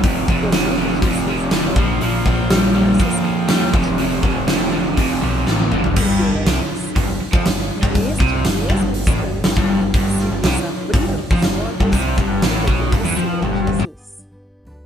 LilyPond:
<<
  \new Staff \with { instrumentName = "Overdriven electric guitar" } { \clef bass \time 4/4 \key f \lydian \tempo 4 = 121 <f, c>8 <f, c>8 <f, d>8 <f, d>8 <f, c>8 <f, c>8 <f, d>8 <bes, f>8 | <bes, f>8 <bes, f>8 <bes, g>8 <bes, g>8 <bes, f>8 <bes, f>8 <bes, g>8 <f, c>8 | <f, c>8 <f, c>8 <f, d>8 <f, d>8 <f, c>8 <f, c>8 <f, d>8 <f, d>8 | g,8. g,16 c16 r8. g,16 g,16 r16 f16 g,8 r16 g,16 |
g,8 c8 g,8 g,16 g,8 a,16 g,8 g,16 g,8 g,16 | g,8. g,16 c16 r8. g,16 g,16 r16 f16 g,8 r16 g,16 | c8 g,8 a,8 b,8 g,16 e16 f8 g,8. a,16 | }
  \new Staff \with { instrumentName = "Picked electric bass" } { \clef bass \time 4/4 \key f \lydian f,,8 f,,4. f,,4. bes,,8 | bes,,8 bes,,4. f,4. f,,8~ | f,,8 f,,4. f,,8 b,,8 a,,8 g,,8 | g,,8. g,,16 c,16 r8. g,,16 g,,16 r16 f,16 g,,8 r16 g,,16 |
g,,8 c,8 g,,8 g,,16 g,,8 a,,16 g,,8 g,,16 g,,8 g,,16 | g,,8. g,,16 c,16 r8. g,,16 g,,16 r16 f,16 g,,8 r16 g,,16 | c,8 g,,8 a,,8 b,,8 g,,16 e,16 f,8 g,,8. a,,16 | }
  \new DrumStaff \with { instrumentName = "Drums" } \drummode { \time 4/4 <hho bd>8 bd8 <hho sn>4 <hho bd>4 <hho sn>8 bd8 | hho8 bd8 <hho sn>4 <hho bd>4 <hho sn>8 bd8 | hho8 bd8 <hho sn>4 <hho bd>4 sn8 toml16 tomfh16 | <cymc bd>4 <hho sn>4 <hho bd>8. bd16 <hho sn>8. bd16 |
<hho bd>8 bd8 <hho sn>8 bd8 hho16 bd8. <hho sn>16 bd8. | <hho bd>8 sn8 <hho sn>4 <hho bd>8. bd16 <hho sn>8. bd16 | <hho bd>8 bd8 <hho sn>8 bd8 <hho bd>4 tommh8 toml16 tomfh16 | }
>>